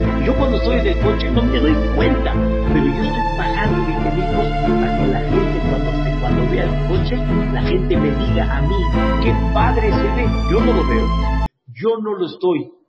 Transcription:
0.00 2.69 A1 medium
0.00 0.11 A2 soft
0.00 2.64 E3 medium
0.00 2.64 E4 medium
0.00 2.64 A4 medium
0.00 2.64 C5 medium
0.05 0.35 C4 soft
0.05 0.35 E4 medium
0.05 1.33 E5 medium
0.36 0.44 A2 soft
0.36 0.45 E3 soft
0.36 0.45 A3 soft
1.02 1.10 A2 medium
1.02 1.33 C4 medium
1.02 1.33 E4 medium
1.35 1.43 A2 soft
1.35 1.43 E3 soft
1.35 1.43 A3 soft
1.35 2.00 D5 medium
1.68 1.76 A2 soft
1.68 1.76 A3 soft
1.68 1.76 C4 soft
2.01 2.09 A2 medium
2.01 2.32 C4 soft
2.01 2.32 E4 medium
2.01 2.66 C5 medium
2.34 2.42 A2 soft
2.34 2.42 E3 medium
2.34 2.42 A3 soft
2.67 5.33 D1 medium
2.67 2.75 D2 medium
2.67 7.91 D3 medium
2.67 2.98 A3 medium
2.67 5.32 D4 medium
2.67 2.98 F4 medium
2.67 5.28 A4 medium
2.67 5.31 F5 medium
2.67 4.00 A5 medium
2.67 taiko soft
3.00 3.08 D2 soft
3.00 3.08 E3 soft
3.00 3.08 D4 soft
3.66 3.74 D2 medium
3.66 3.97 A3 medium
3.66 3.97 F4 medium
3.99 4.07 D2 soft
3.99 4.08 E3 soft
3.99 4.08 D4 soft
3.99 5.29 F5 medium
4.31 4.39 D2 soft
4.31 4.41 E3 soft
4.31 4.40 F3 soft
4.64 4.72 D2 medium
4.64 4.96 A3 medium
4.64 4.96 F4 soft
4.98 5.06 D2 soft
4.98 5.06 E3 soft
4.98 5.07 D4 soft
5.30 7.97 E1 medium
5.30 5.38 E2 soft
5.30 5.62 G#3 soft
5.30 7.95 B3 medium
5.30 5.62 E4 soft
5.30 7.95 G#4 medium
5.30 7.95 E5 medium
5.30 7.58 E5 medium
5.63 5.71 E2 soft
5.63 5.72 E3 soft
5.63 5.72 G#3 soft
6.30 6.38 E2 soft
6.30 6.61 G#3 soft
6.30 6.61 E4 soft
6.63 6.71 E2 soft
6.63 6.71 E3 soft
6.63 6.71 G#3 soft
6.96 7.04 E2 soft
6.96 7.04 E3 soft
6.96 7.04 B3 soft
7.29 7.37 E2 soft
7.29 7.60 G#3 soft
7.29 7.60 E4 soft
7.62 7.70 E2 soft
7.62 7.70 E3 soft
7.62 7.70 G#3 soft
7.95 11.46 A1 medium
7.95 8.03 A2 medium
7.95 11.46 E3 medium
7.95 11.46 C4 medium
7.95 8.26 C4 soft
7.95 8.26 E4 soft
7.95 11.46 A4 medium
7.95 8.57 E5 medium
7.95 11.46 E5 medium
7.95 taiko medium
8.28 8.36 A2 soft
8.28 8.36 E3 soft
8.28 8.36 A3 soft
8.61 9.27 B5 medium
8.94 9.02 A2 medium
8.94 9.25 C4 medium
8.94 9.25 E4 soft
9.26 9.34 A2 soft
9.26 9.35 E3 soft
9.26 9.35 A3 soft
9.26 10.26 A5 medium
9.60 9.68 A2 soft
9.60 9.68 A3 soft
9.60 9.68 C4 soft
9.92 10.00 A2 medium
9.92 10.23 C4 medium
9.92 10.23 E4 soft
10.25 10.33 A2 soft
10.25 10.34 E3 soft
10.25 10.34 A3 soft
10.25 10.58 D6 medium
10.58 10.66 A2 medium
10.58 10.89 C4 soft
10.58 10.89 E4 soft
10.58 11.25 C6 medium
10.92 11.00 A2 soft
10.92 11.00 E3 soft
10.92 11.00 A3 soft
11.24 11.46 A5 medium

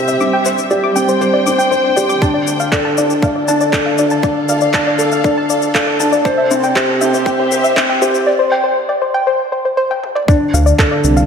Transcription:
0.00 0.14 C2 loud
0.00 0.21 C3 medium
0.00 0.21 C4 medium
0.00 1.01 C4 medium
0.00 0.23 G4 medium
0.00 1.01 G4 medium
0.00 0.22 C5 medium
0.00 1.01 E5 medium
0.08 0.13 E5 medium
0.08 shaker soft
0.20 2.23 G3 medium
0.20 0.35 C4 medium
0.20 0.23 D6 loud
0.20 shaker soft
0.33 7.06 D4 medium
0.33 0.40 G5 loud
0.45 0.64 G1 loud
0.45 0.53 C5 medium
0.45 shaker medium
0.58 shaker soft
0.71 0.95 G4 medium
0.71 0.76 D5 medium
0.71 shaker soft
0.84 0.86 D6 loud
0.88 3.06 C5 medium
0.96 1.15 F1 medium
0.96 1.20 C4 medium
0.96 1.03 G5 loud
0.96 3.40 G5 medium
0.96 shaker medium
1.09 1.16 C5 medium
1.09 shaker soft
1.21 1.45 C5 medium
1.21 shaker soft
1.33 1.43 G1 medium
1.33 1.38 D5 medium
1.46 1.65 G1 medium
1.46 1.71 C4 medium
1.46 1.49 D6 medium
1.46 shaker medium
1.58 1.66 G5 medium
1.58 shaker soft
1.71 1.79 C5 medium
1.71 1.86 C5 medium
1.71 shaker soft
1.96 2.16 G1 medium
1.96 2.21 G4 medium
1.96 2.01 D5 medium
1.96 shaker medium
2.09 2.12 D6 medium
2.09 shaker soft
2.21 6.25 D3 medium
2.21 2.37 D4 medium
2.21 2.29 A5 loud
2.21 kick loud
2.21 shaker soft
2.34 2.42 D5 medium
2.47 2.66 D2 medium
2.47 shaker medium
2.59 7.06 A4 medium
2.59 2.65 F5 medium
2.59 shaker soft
2.72 2.97 A4 medium
2.72 2.79 D5 medium
2.72 kick loud
2.72 clap medium
2.72 shaker soft
2.85 2.92 A5 loud
2.97 3.16 C2 medium
2.97 3.22 D4 medium
2.97 3.05 D5 medium
2.97 shaker medium
3.10 shaker soft
3.22 3.47 D5 medium
3.22 3.28 F5 medium
3.22 kick loud
3.22 shaker soft
3.35 3.45 D2 medium
3.35 3.43 D5 medium
3.48 3.67 D2 medium
3.48 3.72 D4 medium
3.48 3.55 A5 loud
3.48 shaker medium
3.61 3.68 D5 medium
3.61 shaker soft
3.73 3.97 A4 medium
3.73 kick loud
3.73 clap medium
3.73 shaker soft
3.86 3.91 F5 medium
3.98 4.17 D2 loud
3.98 4.13 D4 medium
3.98 4.06 D5 medium
3.98 shaker medium
4.03 6.25 F5 medium
4.10 4.18 A5 loud
4.10 shaker soft
4.23 4.31 D5 medium
4.23 kick loud
4.23 shaker soft
4.49 4.68 D2 medium
4.49 4.63 D5 medium
4.49 4.54 F5 medium
4.49 shaker medium
4.61 4.69 D5 medium
4.61 shaker soft
4.74 4.98 D4 medium
4.74 4.82 A5 loud
4.74 kick loud
4.74 clap medium
4.74 shaker soft
4.87 4.94 D5 medium
4.99 5.18 C2 medium
4.99 5.13 A4 medium
4.99 shaker medium
5.12 5.17 F5 medium
5.12 shaker soft
5.24 5.39 D4 medium
5.24 5.32 D5 medium
5.24 kick loud
5.24 shaker soft
5.37 5.46 D2 medium
5.37 5.45 A5 loud
5.50 5.69 D2 medium
5.50 5.57 D5 medium
5.50 shaker medium
5.62 shaker soft
5.75 5.99 A4 medium
5.75 5.80 F5 medium
5.75 kick loud
5.75 clap medium
5.75 shaker soft
5.87 5.95 D5 medium
6.00 6.19 D2 loud
6.00 6.24 D4 medium
6.00 6.07 A5 medium
6.00 shaker medium
6.12 6.20 D5 medium
6.12 shaker soft
6.25 8.27 C3 medium
6.25 6.49 C5 loud
6.25 kick loud
6.25 shaker soft
6.38 6.43 E5 medium
6.51 6.69 C2 medium
6.51 6.75 C4 loud
6.51 6.58 C5 medium
6.51 shaker medium
6.63 6.71 G5 loud
6.63 shaker soft
6.76 7.00 G4 medium
6.76 8.27 G4 medium
6.76 6.83 C5 medium
6.76 kick medium
6.76 clap medium
6.76 shaker soft
6.89 8.27 C4 medium
7.01 7.20 G1 medium
7.01 7.16 C4 medium
7.01 7.06 E5 medium
7.01 shaker medium
7.14 7.21 C5 medium
7.14 8.27 E5 medium
7.14 shaker soft
7.26 7.33 G5 loud
7.26 kick medium
7.26 shaker soft
7.39 7.48 C2 medium
7.39 7.46 C5 medium
7.52 7.71 C2 medium
7.52 7.66 C5 medium
7.52 shaker medium
7.64 7.69 E5 medium
7.64 shaker soft
7.76 8.01 C4 medium
7.76 7.84 C5 medium
7.76 kick medium
7.76 clap medium
7.76 shaker soft
7.89 7.97 G5 medium
8.02 8.21 C2 loud
8.02 8.16 G4 medium
8.02 8.09 C5 medium
8.02 shaker medium
8.14 shaker soft
8.27 8.32 D5 medium
8.39 8.47 C5 medium
8.52 8.59 G5 loud
8.64 8.71 C5 medium
8.89 8.94 D5 medium
9.02 9.09 C5 medium
9.14 9.22 G5 loud
9.27 9.35 C5 medium
9.52 9.60 C5 medium
9.65 9.68 C5 medium
9.77 9.83 C5 loud
9.91 9.96 G5 medium
9.91 high tom soft
10.04 mid tom medium
10.15 10.21 D5 medium
10.15 mid tom medium
10.28 11.26 D3 medium
10.28 10.43 D4 medium
10.28 10.36 D5 medium
10.28 kick loud
10.28 shaker soft
10.54 10.73 D2 medium
10.54 10.59 F5 medium
10.54 shaker medium
10.66 10.74 D5 medium
10.66 shaker soft
10.78 11.03 A4 medium
10.78 10.86 A5 loud
10.78 kick loud
10.78 clap medium
10.78 shaker soft
10.91 10.99 D5 medium
11.04 11.23 C2 medium
11.04 11.26 D4 medium
11.04 shaker medium
11.17 11.22 F5 medium
11.17 shaker soft

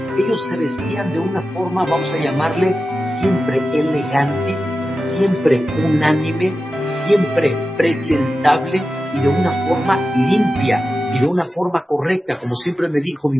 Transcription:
0.00 0.40 C3 medium
0.00 11.27 E3 medium
0.00 0.77 G3 medium
0.00 0.78 E4 medium
0.00 0.11 C5 medium
0.08 0.39 G4 medium
0.08 0.80 B4 medium
0.08 frame drum soft
0.45 0.77 B2 medium
0.45 0.75 B3 medium
0.78 1.11 A2 medium
0.78 3.22 A3 medium
0.78 1.09 C4 medium
0.78 3.22 G4 medium
0.78 1.46 A4 medium
0.78 frame drum medium
1.15 1.44 G4 medium
1.32 1.64 A2 medium
1.49 1.80 C4 medium
1.49 frame drum soft
1.84 2.33 D3 medium
1.84 2.14 G4 medium
1.84 2.23 C5 medium
1.84 frame drum soft
2.19 2.49 C4 medium
2.19 2.57 D5 medium
2.19 frame drum soft
2.37 2.85 A2 medium
2.53 2.84 G4 medium
2.53 3.26 F#5 medium
2.53 frame drum soft
2.89 3.21 A2 medium
2.89 3.19 B3 medium
3.23 3.56 C3 medium
3.23 3.54 B3 medium
3.23 5.65 E4 medium
3.23 5.66 B4 medium
3.23 3.95 E5 medium
3.23 frame drum medium
3.59 3.89 G4 medium
3.76 4.25 C3 medium
3.93 4.24 C4 medium
3.93 4.29 F#5 medium
3.93 frame drum soft
4.28 4.61 G2 medium
4.28 4.59 G4 medium
4.28 4.97 E5 medium
4.28 frame drum soft
4.63 4.94 B3 medium
4.63 frame drum soft
4.82 5.30 C3 medium
4.97 5.29 G4 medium
4.97 5.69 D5 medium
4.97 frame drum soft
5.34 5.66 B2 medium
5.34 5.63 B3 medium
5.67 6.01 A2 medium
5.67 8.09 A3 medium
5.67 5.98 C4 medium
5.67 8.10 G4 medium
5.67 6.38 C5 medium
5.67 frame drum medium
6.03 6.33 G4 medium
6.21 6.53 A2 medium
6.38 6.67 C4 medium
6.73 7.21 D3 medium
6.73 7.02 G4 medium
6.73 7.74 E5 loud
6.73 frame drum soft
7.08 7.37 C4 medium
7.25 7.74 A2 medium
7.42 7.72 G4 medium
7.42 frame drum soft
7.77 8.10 A2 medium
7.77 8.07 B3 medium
8.11 8.44 C3 medium
8.11 10.54 G3 medium
8.11 8.41 C4 medium
8.11 10.54 E4 medium
8.11 8.72 C5 medium
8.11 frame drum soft
8.46 8.76 G4 medium
8.65 9.13 C3 medium
8.76 8.84 F#5 medium
8.80 9.10 C4 medium
8.80 9.18 E5 medium
8.80 frame drum soft
9.15 9.49 G2 medium
9.15 9.45 G4 medium
9.15 9.87 F#5 loud
9.15 frame drum soft
9.50 9.80 B3 medium
9.50 frame drum soft
9.68 10.16 C3 medium
9.85 10.15 G4 medium
9.85 10.58 G5 loud
9.85 frame drum soft
10.20 10.53 B2 medium
10.20 10.50 B3 medium
10.55 10.88 A2 medium
10.55 11.27 A3 medium
10.55 10.84 C4 medium
10.55 11.27 G4 medium
10.55 11.27 F#5 medium
10.55 frame drum medium
10.90 11.20 G4 medium
11.08 11.27 A2 medium

